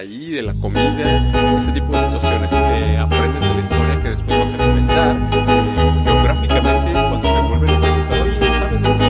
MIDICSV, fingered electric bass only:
0, 0, Header, 1, 2, 480
1, 0, Start_track
1, 0, Key_signature, 5, "minor"
1, 0, Tempo, 294551
1, 750, Time_signature, 4, 2, 24, 8
1, 14805, End_track
2, 0, Start_track
2, 0, Title_t, "Fingered electric bass"
2, 0, Program_c, 0, 33
2, 734, Note_on_c, 0, 32, 79
2, 1510, Note_off_c, 0, 32, 0
2, 1702, Note_on_c, 0, 35, 77
2, 2090, Note_off_c, 0, 35, 0
2, 2177, Note_on_c, 0, 32, 78
2, 2568, Note_off_c, 0, 32, 0
2, 2672, Note_on_c, 0, 37, 79
2, 3441, Note_off_c, 0, 37, 0
2, 3622, Note_on_c, 0, 40, 80
2, 4011, Note_off_c, 0, 40, 0
2, 4116, Note_on_c, 0, 37, 88
2, 4500, Note_off_c, 0, 37, 0
2, 4593, Note_on_c, 0, 39, 89
2, 5362, Note_off_c, 0, 39, 0
2, 5559, Note_on_c, 0, 43, 87
2, 5942, Note_off_c, 0, 43, 0
2, 6040, Note_on_c, 0, 39, 78
2, 6422, Note_off_c, 0, 39, 0
2, 6524, Note_on_c, 0, 32, 88
2, 7289, Note_off_c, 0, 32, 0
2, 7486, Note_on_c, 0, 35, 83
2, 7866, Note_off_c, 0, 35, 0
2, 7961, Note_on_c, 0, 32, 84
2, 8343, Note_off_c, 0, 32, 0
2, 8434, Note_on_c, 0, 32, 88
2, 9202, Note_off_c, 0, 32, 0
2, 9389, Note_on_c, 0, 39, 87
2, 9775, Note_off_c, 0, 39, 0
2, 9875, Note_on_c, 0, 35, 87
2, 10258, Note_off_c, 0, 35, 0
2, 10344, Note_on_c, 0, 37, 94
2, 11115, Note_off_c, 0, 37, 0
2, 11310, Note_on_c, 0, 32, 89
2, 11694, Note_off_c, 0, 32, 0
2, 11789, Note_on_c, 0, 37, 86
2, 12173, Note_off_c, 0, 37, 0
2, 12272, Note_on_c, 0, 39, 105
2, 13038, Note_off_c, 0, 39, 0
2, 13224, Note_on_c, 0, 34, 84
2, 13610, Note_off_c, 0, 34, 0
2, 13698, Note_on_c, 0, 34, 80
2, 14086, Note_off_c, 0, 34, 0
2, 14189, Note_on_c, 0, 32, 107
2, 14805, Note_off_c, 0, 32, 0
2, 14805, End_track
0, 0, End_of_file